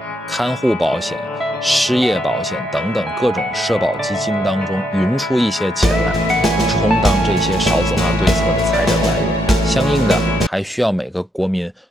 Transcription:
Already playing: E3 C#4 E4 C#5
0.01 G#3
0.32 E4
0.62 G#3
0.93 A2 D5
1.24 D3
1.40 E5
1.54 D3 D5
1.84 G#3
2.02 F#5
2.16 B3 E5
2.46 G#3
2.77 E4
3.07 G#3 G#5
3.38 A2 F#5
3.53 E5
3.69 D3
3.99 D3 D5
4.14 E5
4.30 G#3
4.60 B3 D5
4.92 G#3
5.22 E4
5.53 G#3
5.82 A1 A2 E4 A4 C#5 E5 G#5, kick, snare
6.13 A1 E3, snare
6.28 F#5, snare
6.44 A1 E3 C#5 G#5, snare
6.59 snare
6.75 A1
6.91 A5
7.05 A1 C#4 G#5, kick, snare
7.35 A1 A4, snare
7.51 snare
7.66 A1 E4 C#5, snare
7.97 A1 G#3, snare
8.27 A1 A2 F#4 C#5 E5, kick, snare
8.58 A1 E3, snare
8.73 D5, snare
8.87 A1 E3 B4 C#5, snare
9.03 snare
9.19 A1
9.49 A1 C#4 A4, kick, snare
9.79 A1 G#3 C#5, snare
9.94 snare
10.09 A1 E4 C#5, snare
10.40 A1 G#3 C#5, snare

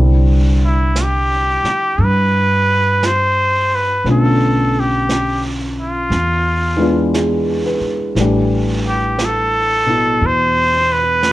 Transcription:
Already playing: C2 D3 G3 C4 D4 E4 G4
0.65 E4
0.96 brush sweep, snare, hi-hat pedal
1.03 G4
1.64 muted upright bass stroke, snare
1.98 G2, brush sweep
2.04 B4
3.03 C5, brush sweep, snare, hi-hat pedal
3.75 B4
4.04 B1 D3 A3 B3 C#4, brush sweep, snare
4.08 F4 A4
4.80 G4
5.09 brush sweep, snare, hi-hat pedal
5.80 F4
6.10 E2, brush sweep, snare
6.77 E3 G#3 B3
6.81 D4 F4
7.14 G#4, brush sweep, snare, hi-hat pedal
7.66 B4
7.80 muted upright bass stroke
8.15 A1 E3 G3 A3, brush sweep, snare
8.20 D4 G4
8.88 G4
9.19 brush sweep, snare, hi-hat pedal
9.25 A4
9.87 B2 E4
10.20 E2, brush sweep
10.27 C5
10.92 B4
11.23 brush sweep, snare, hi-hat pedal

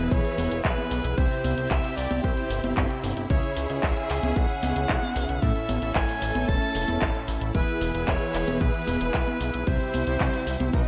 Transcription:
Already playing: E3 B3 E4 G#4 B4 E5
0.11 B1 C#5, kick, closed hi-hat
0.25 closed hi-hat
0.38 E1, open hi-hat, high conga
0.51 E1, closed hi-hat
0.64 B1 B4, kick, clap, closed hi-hat
0.78 closed hi-hat, high conga
0.91 B1, open hi-hat
1.04 B1, closed hi-hat
1.17 C2 C3 C4 E4 G4 C5 E5, kick, closed hi-hat
1.31 closed hi-hat
1.44 C2, open hi-hat, high conga
1.58 C2 C3 C4 E4 G4 E5, closed hi-hat
1.70 C2 E5, kick, clap, closed hi-hat
1.84 open hi-hat
1.97 C2 D5, open hi-hat
2.11 C2, closed hi-hat, high conga
2.24 C2 C5, kick, closed hi-hat
2.37 closed hi-hat
2.50 G1, open hi-hat
2.64 G1, closed hi-hat, high conga
2.77 G1, kick, clap, closed hi-hat
2.90 closed hi-hat
3.04 G1, open hi-hat
3.17 G1, closed hi-hat
3.30 C#2 C#3 C#4 E4 G#4 C#5 E5, kick, closed hi-hat
3.43 closed hi-hat
3.56 C#2, open hi-hat
3.70 C#2 C#3 C#4 E4 G#4 E5, closed hi-hat
3.83 C#2 E5, kick, clap, closed hi-hat
3.96 closed hi-hat
4.10 C#2, clap, open hi-hat
4.23 C#2, closed hi-hat, high conga
4.36 B1 F#5, kick, closed hi-hat
4.49 closed hi-hat
4.63 C#2, open hi-hat, high conga
4.76 C#2, closed hi-hat
4.89 B1, kick, clap, closed hi-hat
5.03 closed hi-hat, high conga
5.16 B1, open hi-hat
5.29 B1, closed hi-hat
5.42 A2 C#4 E4 A4 E5, kick, closed hi-hat
5.56 closed hi-hat
5.69 A1, open hi-hat, high conga
5.82 A1 A2 C#4 E4 A4 E5, closed hi-hat
5.95 A1 G#5, kick, clap, closed hi-hat
6.09 open hi-hat
6.22 A1, open hi-hat
6.35 A1, closed hi-hat, high conga
6.49 E1 A5, kick, closed hi-hat
6.62 closed hi-hat
6.75 E1, open hi-hat
6.88 E1, closed hi-hat, high conga
7.01 A1, kick, clap, closed hi-hat
7.15 closed hi-hat
7.28 A1, open hi-hat
7.41 A1, closed hi-hat
7.55 E1 E3 B3 E4 G#4 B4 E5, kick, closed hi-hat
7.68 closed hi-hat
7.81 E1, open hi-hat
7.95 E1 E3 B3 E4 G#4 E5, closed hi-hat
8.08 E1 C#5, kick, clap, closed hi-hat
8.21 closed hi-hat
8.34 E1, clap, open hi-hat
8.48 E1, closed hi-hat, high conga
8.61 B1 B4, kick, closed hi-hat
8.74 closed hi-hat
8.88 E1, open hi-hat, high conga
9.01 E1, closed hi-hat
9.14 B1, kick, clap, closed hi-hat
9.27 closed hi-hat, high conga
9.41 B1, open hi-hat
9.54 B1, closed hi-hat
9.67 C2 C3 G3 C4 E4 G4 C5 E5, kick, closed hi-hat
9.80 closed hi-hat
9.94 C2, open hi-hat, high conga
10.07 C2 C3 C4 E4 G4 E5, closed hi-hat
10.20 C2, kick, clap, closed hi-hat
10.33 open hi-hat
10.47 C2, open hi-hat
10.60 C2, closed hi-hat, high conga
10.73 B1 B2 F#3 B3 D#4 F#4 B4 D#5, kick, closed hi-hat

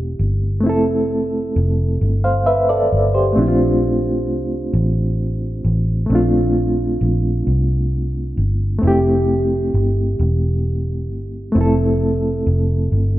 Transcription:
Already playing: E1 A3 C4 E4 G4
0.19 G1
0.60 A3 C4
0.65 F1 E4
0.69 A4
1.56 F1
2.01 G1
2.24 C5 F5
2.46 B4 E5
2.69 A4 D5
2.92 G1
3.14 G4 C5
3.33 A3 C4
3.37 A#1 D4
3.42 E4
3.48 F4
4.28 C2
4.73 A1
5.65 A1
6.06 A#1 A3 C4
6.12 D4 F4
7.01 A#1
7.47 C2
8.37 G1
8.79 A3 C4
8.83 F1 E4
8.87 G4
9.74 G1
10.19 E1
11.10 G1
11.52 F1 A3 C4
11.58 E4 A4
12.47 F1
12.92 G1

